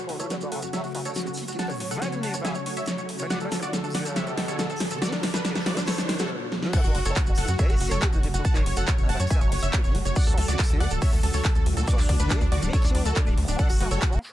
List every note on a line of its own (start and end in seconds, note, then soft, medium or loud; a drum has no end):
0.00 3.27 C#3 medium
0.00 6.26 F#3 medium
0.00 6.26 A3 medium
0.00 6.26 F#4 medium
0.00 riser medium
0.09 0.16 F#1 loud
0.09 0.18 F#4 medium
0.09 open hi-hat loud
0.20 0.27 F#1 medium
0.20 0.29 A4 medium
0.20 0.29 C#5 medium
0.20 closed hi-hat medium
0.20 maracas medium
0.30 0.40 F#4 medium
0.30 snare soft
0.30 closed hi-hat medium
0.30 maracas medium
0.41 0.49 F#1 medium
0.41 0.51 F#4 medium
0.41 closed hi-hat soft
0.41 maracas soft
0.52 0.59 F#1 medium
0.52 0.61 A4 medium
0.52 0.61 F#5 medium
0.52 open hi-hat loud
0.62 0.70 F#2 medium
0.62 0.72 F#4 medium
0.62 closed hi-hat medium
0.62 maracas medium
0.73 0.83 C#5 medium
0.73 0.83 E5 medium
0.73 snare soft
0.73 closed hi-hat medium
0.73 maracas medium
0.84 0.91 F#1 medium
0.84 0.93 F#4 medium
0.84 closed hi-hat soft
0.84 maracas soft
0.95 1.02 F#1 loud
0.95 1.04 F#4 medium
0.95 open hi-hat loud
1.05 1.13 F#1 medium
1.05 1.15 A4 medium
1.05 1.15 C#5 medium
1.05 closed hi-hat medium
1.05 maracas medium
1.16 1.25 F#4 medium
1.16 snare medium
1.16 closed hi-hat soft
1.16 maracas medium
1.26 1.34 F#1 medium
1.26 1.36 F#4 medium
1.26 closed hi-hat soft
1.26 maracas soft
1.37 1.45 F#1 loud
1.37 open hi-hat loud
1.48 1.56 F#1 medium
1.48 1.58 F#4 medium
1.48 closed hi-hat medium
1.48 maracas medium
1.59 1.68 F#5 medium
1.59 1.68 A5 loud
1.59 snare medium
1.59 closed hi-hat medium
1.59 maracas medium
1.70 1.77 F#1 medium
1.70 1.79 C#5 medium
1.70 closed hi-hat soft
1.70 maracas soft
1.80 1.88 F#1 loud
1.80 1.90 C#5 medium
1.80 open hi-hat loud
1.91 1.99 F#1 medium
1.91 2.00 A4 medium
1.91 2.00 F#5 loud
1.91 closed hi-hat medium
1.91 maracas medium
2.02 2.11 C#5 medium
2.02 snare medium
2.02 closed hi-hat medium
2.02 maracas medium
2.12 2.20 F#1 medium
2.12 2.22 C#5 medium
2.12 closed hi-hat soft
2.12 maracas soft
2.23 2.31 F#1 medium
2.23 2.33 F#5 medium
2.23 2.33 A5 medium
2.23 open hi-hat loud
2.34 2.42 F#2 medium
2.34 2.43 C#5 medium
2.34 closed hi-hat medium
2.34 maracas medium
2.45 2.54 E5 medium
2.45 2.54 G#5 medium
2.45 snare medium
2.45 closed hi-hat medium
2.45 maracas medium
2.55 2.63 F#1 medium
2.55 2.65 C#5 medium
2.55 closed hi-hat soft
2.55 maracas soft
2.66 2.74 F#1 loud
2.66 2.75 C#5 medium
2.66 open hi-hat loud
2.77 2.84 F#1 medium
2.77 2.86 C#5 medium
2.77 2.86 E5 medium
2.77 closed hi-hat medium
2.77 maracas medium
2.87 2.97 C#5 medium
2.87 snare medium
2.87 closed hi-hat soft
2.87 maracas medium
2.98 3.06 F#1 medium
2.98 3.08 C#5 medium
2.98 closed hi-hat soft
2.98 maracas soft
3.09 3.17 F#1 loud
3.09 open hi-hat loud
3.19 3.27 F#1 medium
3.19 3.29 C#5 medium
3.19 closed hi-hat medium
3.19 maracas medium
3.30 6.27 D3 medium
3.30 3.40 D5 medium
3.30 3.40 F#5 loud
3.30 snare medium
3.30 closed hi-hat soft
3.30 maracas medium
3.40 3.49 D2 medium
3.40 3.50 A4 medium
3.40 closed hi-hat soft
3.40 maracas soft
3.52 3.59 D2 loud
3.52 3.61 A4 medium
3.52 snare medium
3.52 open hi-hat loud
3.62 3.70 D2 medium
3.62 3.72 F#4 medium
3.62 3.72 D5 loud
3.62 closed hi-hat medium
3.62 maracas medium
3.73 3.83 A4 medium
3.73 snare medium
3.73 closed hi-hat medium
3.73 maracas medium
3.84 3.91 D2 medium
3.84 3.93 A4 medium
3.84 closed hi-hat soft
3.84 maracas soft
3.95 4.02 D2 medium
3.95 4.04 D5 medium
3.95 4.04 F#5 medium
3.95 snare medium
3.95 open hi-hat loud
4.05 4.13 D1 medium
4.05 4.15 A4 medium
4.05 closed hi-hat medium
4.05 maracas medium
4.16 4.25 C#5 medium
4.16 4.25 E5 medium
4.16 snare medium
4.16 closed hi-hat medium
4.16 maracas medium
4.27 4.34 D2 medium
4.27 4.36 A4 medium
4.27 closed hi-hat soft
4.27 maracas soft
4.37 4.45 D2 loud
4.37 4.47 A4 medium
4.37 snare medium
4.37 open hi-hat loud
4.48 4.56 D2 medium
4.48 4.58 A4 medium
4.48 4.58 C#5 medium
4.48 closed hi-hat medium
4.48 maracas medium
4.59 4.68 A4 medium
4.59 snare medium
4.59 closed hi-hat soft
4.59 maracas medium
4.70 4.77 D2 medium
4.70 4.79 A4 medium
4.70 closed hi-hat soft
4.70 maracas soft
4.80 4.88 D2 loud
4.80 snare medium
4.80 open hi-hat loud
4.91 4.99 D2 medium
4.91 5.01 A4 medium
4.91 closed hi-hat medium
4.91 maracas medium
5.02 5.11 F#4 medium
5.02 5.11 D5 loud
5.02 snare medium
5.02 closed hi-hat medium
5.02 maracas medium
5.12 5.20 D2 medium
5.12 5.22 D4 medium
5.12 snare medium
5.12 closed hi-hat soft
5.12 maracas soft
5.23 5.31 D2 loud
5.23 5.33 D4 medium
5.23 snare loud
5.23 open hi-hat loud
5.34 5.42 D2 medium
5.34 5.43 D4 medium
5.34 5.43 B4 loud
5.34 snare medium
5.34 closed hi-hat medium
5.34 maracas medium
5.45 5.54 D4 medium
5.45 snare medium
5.45 closed hi-hat soft
5.45 maracas medium
5.55 5.63 D2 medium
5.55 5.65 D4 medium
5.55 snare medium
5.55 closed hi-hat soft
5.55 maracas soft
5.66 5.74 D2 loud
5.66 5.76 F#4 medium
5.66 5.76 D5 medium
5.66 snare loud
5.66 open hi-hat loud
5.77 5.84 D1 medium
5.77 5.86 D4 medium
5.77 snare medium
5.77 closed hi-hat medium
5.77 maracas medium
5.88 5.97 A4 medium
5.88 5.97 C#5 medium
5.88 snare loud
5.88 closed hi-hat medium
5.88 maracas medium
5.98 6.06 D2 medium
5.98 6.08 D4 medium
5.98 snare medium
5.98 closed hi-hat soft
5.98 maracas soft
6.09 6.16 D2 loud
6.09 6.18 D4 medium
6.09 snare loud
6.09 open hi-hat loud
6.19 6.27 D2 medium
6.19 6.29 F#4 medium
6.19 6.29 A4 medium
6.19 snare medium
6.19 closed hi-hat medium
6.19 maracas medium
6.52 snare medium
6.63 snare medium
6.73 10.13 C#3 medium
6.73 14.19 F#3 medium
6.73 14.19 A3 medium
6.73 13.55 F#4 medium
6.73 6.83 A4 medium
6.73 6.83 F#5 loud
6.73 6.83 F#6 loud
6.73 kick loud
6.73 closed hi-hat medium
6.73 crash loud
6.73 maracas medium
6.84 6.92 F#1 medium
6.84 6.93 F#4 medium
6.84 6.93 F#5 medium
6.84 closed hi-hat soft
6.84 maracas soft
6.95 7.02 F#1 loud
6.95 7.04 F#4 medium
6.95 7.04 F#5 medium
6.95 open hi-hat loud
7.05 7.13 F#1 medium
7.05 7.15 A4 medium
7.05 7.15 C#5 medium
7.05 7.15 C#6 medium
7.05 closed hi-hat medium
7.05 maracas medium
7.16 7.26 F#4 medium
7.16 7.26 F#5 medium
7.16 kick loud
7.16 clap loud
7.16 closed hi-hat medium
7.16 maracas medium
7.26 7.34 F#1 medium
7.26 7.36 F#4 medium
7.26 7.36 F#5 medium
7.26 closed hi-hat soft
7.26 maracas soft
7.38 7.45 F#1 loud
7.38 7.47 A4 medium
7.38 7.47 F#5 medium
7.38 7.47 F#6 loud
7.38 open hi-hat loud
7.48 7.56 F#2 medium
7.48 7.58 F#4 medium
7.48 7.58 F#5 medium
7.48 closed hi-hat medium
7.48 maracas medium
7.59 7.68 C#5 medium
7.59 7.68 E5 medium
7.59 7.68 E6 medium
7.59 kick loud
7.59 closed hi-hat medium
7.59 maracas medium
7.69 7.77 F#1 medium
7.69 7.79 F#4 medium
7.69 7.79 F#5 medium
7.69 closed hi-hat soft
7.69 maracas soft
7.80 7.88 F#1 loud
7.80 7.90 F#4 medium
7.80 7.90 F#5 medium
7.80 open hi-hat loud
7.91 7.99 F#1 medium
7.91 8.01 A4 medium
7.91 8.01 C#5 medium
7.91 8.00 C#6 medium
7.91 closed hi-hat medium
7.91 maracas medium
8.02 8.11 F#4 medium
8.02 8.11 F#5 medium
8.02 kick loud
8.02 clap loud
8.02 closed hi-hat medium
8.02 maracas medium
8.13 8.20 F#1 medium
8.13 8.22 F#4 medium
8.13 8.22 F#5 medium
8.13 closed hi-hat soft
8.13 maracas soft
8.23 8.31 F#1 loud
8.23 open hi-hat loud
8.34 8.42 F#1 medium
8.34 8.43 F#4 medium
8.34 8.43 F#5 medium
8.34 closed hi-hat medium
8.34 maracas medium
8.45 8.54 F#5 medium
8.45 8.54 A5 loud
8.45 8.54 A6 loud
8.45 kick loud
8.45 closed hi-hat medium
8.45 maracas medium
8.55 8.63 F#1 medium
8.55 8.65 C#5 medium
8.55 8.65 C#6 medium
8.55 clap soft
8.55 closed hi-hat soft
8.55 maracas soft
8.66 8.74 F#1 loud
8.66 8.76 C#5 medium
8.66 8.76 C#6 medium
8.66 open hi-hat loud
8.76 8.84 F#1 medium
8.76 8.86 A4 medium
8.76 8.86 F#5 loud
8.76 8.86 F#6 loud
8.76 closed hi-hat medium
8.76 maracas medium
8.88 8.97 C#5 medium
8.88 8.97 C#6 medium
8.88 kick loud
8.88 clap loud
8.88 closed hi-hat medium
8.88 maracas medium
8.98 9.06 F#1 medium
8.98 9.08 C#5 medium
8.98 9.08 C#6 medium
8.98 closed hi-hat soft
8.98 maracas soft
9.09 9.16 F#1 loud
9.09 9.18 F#5 medium
9.09 9.18 A5 medium
9.09 9.18 A6 medium
9.09 open hi-hat loud
9.20 9.27 F#2 loud
9.20 9.29 C#5 medium
9.20 9.29 C#6 medium
9.20 closed hi-hat medium
9.20 maracas medium
9.30 9.40 E5 medium
9.30 9.40 G#5 loud
9.30 9.40 G#6 medium
9.30 kick loud
9.30 closed hi-hat medium
9.30 maracas medium
9.41 9.49 F#1 medium
9.41 9.50 C#5 medium
9.41 9.51 C#6 medium
9.41 closed hi-hat soft
9.41 maracas soft
9.52 9.59 F#1 loud
9.52 9.61 C#5 medium
9.52 9.61 C#6 medium
9.52 open hi-hat loud
9.62 9.70 F#1 medium
9.62 9.72 C#5 medium
9.62 9.72 E5 medium
9.62 9.72 E6 medium
9.62 closed hi-hat medium
9.62 maracas medium
9.73 9.83 C#5 medium
9.73 9.83 C#6 medium
9.73 kick loud
9.73 clap loud
9.73 closed hi-hat medium
9.73 maracas medium
9.84 9.92 F#1 medium
9.84 9.93 C#5 medium
9.84 9.93 C#6 medium
9.84 closed hi-hat soft
9.84 maracas soft
9.95 10.02 F#1 loud
9.95 open hi-hat loud
10.05 10.13 F#1 medium
10.05 10.15 C#5 medium
10.05 10.15 C#6 medium
10.05 closed hi-hat medium
10.05 maracas medium
10.16 13.56 D3 medium
10.16 10.25 D5 medium
10.16 10.26 F#5 loud
10.16 10.26 F#6 loud
10.16 kick loud
10.16 closed hi-hat medium
10.16 maracas medium
10.27 10.34 D2 medium
10.27 10.36 A4 medium
10.27 10.36 A5 medium
10.27 closed hi-hat soft
10.27 maracas soft
10.38 10.45 D2 loud
10.38 10.47 A4 medium
10.38 10.47 A5 medium
10.38 open hi-hat loud
10.48 10.56 D2 medium
10.48 10.58 F#4 medium
10.48 10.58 D5 loud
10.48 10.58 D6 medium
10.48 closed hi-hat medium
10.48 maracas medium
10.59 10.68 A4 medium
10.59 10.68 A5 medium
10.59 kick loud
10.59 clap loud
10.59 closed hi-hat medium
10.59 maracas medium
10.69 10.77 D2 medium
10.69 10.79 A4 medium
10.69 10.79 A5 medium
10.69 closed hi-hat soft
10.69 maracas soft
10.80 10.88 D2 loud
10.80 10.90 D5 medium
10.80 10.90 F#5 medium
10.80 10.90 F#6 medium
10.80 open hi-hat loud
10.90 10.99 D1 medium
10.90 11.00 A4 medium
10.90 11.00 A5 medium
10.90 closed hi-hat medium
10.90 maracas medium
11.02 11.11 C#5 medium
11.02 11.11 E5 medium
11.02 11.11 E6 loud
11.02 kick loud
11.02 closed hi-hat medium
11.02 maracas medium
11.13 11.20 D2 medium
11.13 11.22 A4 medium
11.13 11.22 A5 medium
11.13 closed hi-hat soft
11.13 maracas soft
11.23 11.31 D2 loud
11.23 11.33 A4 medium
11.23 11.33 A5 medium
11.23 open hi-hat loud
11.33 11.41 D2 medium
11.33 11.43 A4 medium
11.33 11.43 C#5 medium
11.33 11.43 C#6 loud
11.33 closed hi-hat medium
11.33 maracas medium
11.44 11.54 A4 medium
11.44 11.54 A5 medium
11.44 kick loud
11.44 clap loud
11.44 closed hi-hat medium
11.44 maracas medium
11.55 11.63 D2 medium
11.55 11.65 A4 medium
11.55 11.65 A5 medium
11.55 closed hi-hat soft
11.55 maracas soft
11.66 11.74 D2 loud
11.66 open hi-hat loud
11.77 11.84 D2 medium
11.77 11.86 A4 medium
11.77 11.86 A5 medium
11.77 closed hi-hat medium
11.77 maracas medium
11.88 11.97 F#4 medium
11.88 11.97 D5 loud
11.88 11.97 D6 loud
11.88 kick loud
11.88 closed hi-hat soft
11.88 maracas medium
11.98 12.06 D2 medium
11.98 12.08 D4 medium
11.98 12.08 D5 medium
11.98 clap soft
11.98 closed hi-hat soft
11.98 maracas soft
12.09 12.16 D2 loud
12.09 12.18 D4 medium
12.09 12.18 D5 medium
12.09 kick medium
12.09 open hi-hat loud
12.19 12.27 D2 loud
12.19 12.29 D4 medium
12.19 12.29 B4 loud
12.19 12.29 B5 medium
12.19 closed hi-hat medium
12.19 maracas medium
12.30 12.40 D4 medium
12.30 12.40 D5 medium
12.30 kick loud
12.30 clap loud
12.30 closed hi-hat soft
12.30 maracas medium
12.41 12.49 D2 medium
12.41 12.50 D4 medium
12.41 12.50 D5 medium
12.41 closed hi-hat soft
12.41 maracas soft
12.52 12.59 D2 loud
12.52 12.61 F#4 medium
12.52 12.61 D5 medium
12.52 12.61 D6 medium
12.52 open hi-hat loud
12.62 12.70 D1 medium
12.62 12.72 D4 medium
12.62 12.72 D5 medium
12.62 closed hi-hat soft
12.62 maracas medium
12.73 12.83 A4 medium
12.73 12.83 C#5 medium
12.73 12.83 C#6 medium
12.73 kick loud
12.73 closed hi-hat medium
12.73 maracas medium
12.84 12.91 D2 medium
12.84 12.93 D4 medium
12.84 12.93 D5 medium
12.84 closed hi-hat soft
12.84 maracas soft
12.95 13.02 D2 loud
12.95 13.04 D4 medium
12.95 13.04 D5 medium
12.95 open hi-hat loud
13.05 13.13 D2 medium
13.05 13.15 F#4 medium
13.05 13.15 A4 medium
13.05 13.15 A5 loud
13.05 closed hi-hat medium
13.05 maracas medium
13.16 13.26 D4 medium
13.16 13.26 D5 medium
13.16 kick loud
13.16 clap loud
13.16 closed hi-hat soft
13.16 maracas medium
13.27 13.34 D1 medium
13.27 13.36 D4 medium
13.27 13.36 D5 medium
13.27 closed hi-hat soft
13.27 maracas soft
13.38 13.45 D2 loud
13.38 open hi-hat loud
13.48 13.56 D1 medium
13.48 13.58 D4 medium
13.48 13.58 D5 medium
13.48 closed hi-hat soft
13.48 maracas medium
13.59 14.19 C#3 medium
13.59 14.19 F#4 medium
13.59 13.68 A4 medium
13.59 13.68 F#5 loud
13.59 13.68 F#6 loud
13.59 kick loud
13.59 closed hi-hat soft
13.59 maracas medium
13.70 13.77 F#1 medium
13.70 13.79 F#4 medium
13.70 13.79 F#5 medium
13.70 closed hi-hat soft
13.70 maracas soft
13.80 13.88 F#1 loud
13.80 13.90 F#4 medium
13.80 13.90 F#5 medium
13.80 open hi-hat loud
13.91 13.99 F#1 loud
13.91 14.01 A4 medium
13.91 14.01 C#5 loud
13.91 14.01 C#6 medium
13.91 closed hi-hat medium
13.91 maracas medium
14.02 14.11 F#4 medium
14.02 14.11 F#5 medium
14.02 kick loud
14.02 clap loud
14.02 closed hi-hat medium
14.02 maracas medium
14.12 14.19 F#1 medium
14.12 14.19 F#4 medium
14.12 14.19 F#5 medium
14.12 closed hi-hat soft
14.12 maracas soft